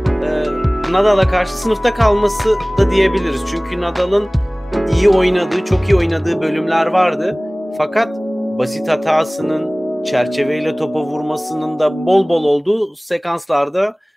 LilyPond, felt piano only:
\new Staff \with { instrumentName = "Felt piano" } { \time 4/4 \key fis \dorian \tempo 4 = 77 <fis b d' e' gis'>2.~ <fis b d' e' gis'>8 <b cis' e' gis' a'>8~ | <b cis' e' gis' a'>2 <fis a cis' e' gis'>2 | <fis a cis' e' gis'>1 | <fis b cis' dis' a'>1 | }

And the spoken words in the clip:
e, Nadal'a karşı sınıfta kalması da diyebiliriz. Çünkü Nadal'ın iyi oynadığı, çok iyi oynadığı bölümler vardı. Fakat basit hatasının, çerçeveyle topa vurmasının da bol bol olduğu sekanslarda